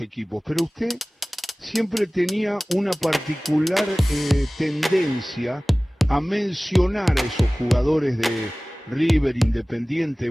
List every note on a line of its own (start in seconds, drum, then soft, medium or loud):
0.59 closed hi-hat medium
0.90 closed hi-hat medium
1.01 closed hi-hat medium
1.22 closed hi-hat medium
1.33 closed hi-hat soft
1.38 closed hi-hat soft
1.44 closed hi-hat medium
1.49 closed hi-hat medium
1.75 closed hi-hat medium
1.97 closed hi-hat medium
2.29 closed hi-hat medium
2.61 closed hi-hat medium
2.71 closed hi-hat medium
2.93 closed hi-hat medium
3.03 closed hi-hat medium
3.14 clap medium
3.46 closed hi-hat medium
3.67 closed hi-hat medium
3.78 clap loud
3.78 closed hi-hat medium
3.99 kick loud
3.99 crash loud
4.31 kick medium
4.84 clap loud
5.69 kick loud
6.01 kick medium
6.75 kick medium
7.08 kick loud
7.18 clap loud
7.39 kick loud
7.71 kick medium
8.24 clap loud
9.10 kick loud
9.42 kick medium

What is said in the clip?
equipos. Pero usted siempre tenía una particular eh, tendencia a mencionar a esos jugadores de River, Independiente,